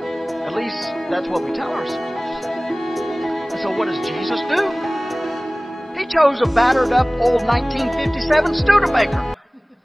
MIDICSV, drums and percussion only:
0, 0, Header, 1, 2, 480
1, 0, Start_track
1, 0, Key_signature, 4, "major"
1, 0, Tempo, 535714
1, 18, Time_signature, 4, 2, 24, 8
1, 8370, End_track
2, 0, Start_track
2, 0, Title_t, "Drums"
2, 256, Note_on_c, 9, 82, 56
2, 346, Note_off_c, 9, 82, 0
2, 735, Note_on_c, 9, 82, 61
2, 824, Note_off_c, 9, 82, 0
2, 1216, Note_on_c, 9, 82, 61
2, 1305, Note_off_c, 9, 82, 0
2, 1697, Note_on_c, 9, 82, 56
2, 1787, Note_off_c, 9, 82, 0
2, 2172, Note_on_c, 9, 82, 63
2, 2262, Note_off_c, 9, 82, 0
2, 2655, Note_on_c, 9, 82, 62
2, 2745, Note_off_c, 9, 82, 0
2, 3137, Note_on_c, 9, 82, 64
2, 3226, Note_off_c, 9, 82, 0
2, 3614, Note_on_c, 9, 82, 58
2, 3704, Note_off_c, 9, 82, 0
2, 4096, Note_on_c, 9, 82, 68
2, 4186, Note_off_c, 9, 82, 0
2, 4574, Note_on_c, 9, 82, 66
2, 4664, Note_off_c, 9, 82, 0
2, 5776, Note_on_c, 9, 36, 103
2, 5780, Note_on_c, 9, 49, 102
2, 5780, Note_on_c, 9, 82, 33
2, 5866, Note_off_c, 9, 36, 0
2, 5870, Note_off_c, 9, 49, 0
2, 5870, Note_off_c, 9, 82, 0
2, 6018, Note_on_c, 9, 82, 71
2, 6108, Note_off_c, 9, 82, 0
2, 6139, Note_on_c, 9, 82, 40
2, 6228, Note_off_c, 9, 82, 0
2, 6257, Note_on_c, 9, 36, 100
2, 6259, Note_on_c, 9, 82, 33
2, 6347, Note_off_c, 9, 36, 0
2, 6349, Note_off_c, 9, 82, 0
2, 6500, Note_on_c, 9, 82, 75
2, 6589, Note_off_c, 9, 82, 0
2, 6621, Note_on_c, 9, 82, 42
2, 6711, Note_off_c, 9, 82, 0
2, 6737, Note_on_c, 9, 36, 106
2, 6740, Note_on_c, 9, 82, 31
2, 6827, Note_off_c, 9, 36, 0
2, 6830, Note_off_c, 9, 82, 0
2, 6978, Note_on_c, 9, 82, 75
2, 7068, Note_off_c, 9, 82, 0
2, 7099, Note_on_c, 9, 82, 42
2, 7189, Note_off_c, 9, 82, 0
2, 7217, Note_on_c, 9, 36, 110
2, 7218, Note_on_c, 9, 82, 31
2, 7307, Note_off_c, 9, 36, 0
2, 7308, Note_off_c, 9, 82, 0
2, 7457, Note_on_c, 9, 82, 70
2, 7546, Note_off_c, 9, 82, 0
2, 7580, Note_on_c, 9, 82, 42
2, 7669, Note_off_c, 9, 82, 0
2, 7698, Note_on_c, 9, 36, 114
2, 7699, Note_on_c, 9, 82, 32
2, 7787, Note_off_c, 9, 36, 0
2, 7789, Note_off_c, 9, 82, 0
2, 7940, Note_on_c, 9, 82, 82
2, 8030, Note_off_c, 9, 82, 0
2, 8059, Note_on_c, 9, 82, 42
2, 8148, Note_off_c, 9, 82, 0
2, 8177, Note_on_c, 9, 36, 96
2, 8179, Note_on_c, 9, 82, 36
2, 8267, Note_off_c, 9, 36, 0
2, 8268, Note_off_c, 9, 82, 0
2, 8370, End_track
0, 0, End_of_file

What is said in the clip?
At least that's what we tell ourselves. And so what does Jesus do? He chose a battered up old 1957 Studebaker.